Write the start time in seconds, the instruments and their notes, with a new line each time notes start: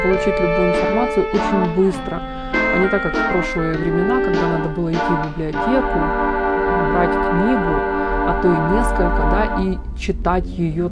Already playing: violin A4, clarinet C5
0.11 upright bass D2, clarinet D5, kick, ride
0.73 accordion F#3 A3 D4, snare, ride
1.34 accordion F#3 A3 D4, snare, ride
1.64 ride
1.93 upright bass A1, violin C4, kick, ride
2.53 accordion A3 C4 D#4, clarinet C5, snare, ride
2.83 clarinet A#4
3.13 accordion A3 C4 D#4, clarinet A#4, snare, ride
3.29 clarinet C5
3.44 ride
3.58 clarinet A4
3.73 upright bass G1, violin D4, clarinet G4, kick, ride
4.32 accordion G3 A#3 D4, snare, ride
4.65 upright bass A#1
4.92 upright bass A1, accordion G3 A#3 D4, snare, ride
5.23 upright bass G1, ride
5.53 upright bass G1, accordion G3 A#3 D4, violin D4, clarinet G4, kick, crash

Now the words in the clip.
получить любую информацию очень быстро, а не так, как в прошлые времена, когда надо было идти в библиотеку, брать книгу, а то и несколько, да, и читать ее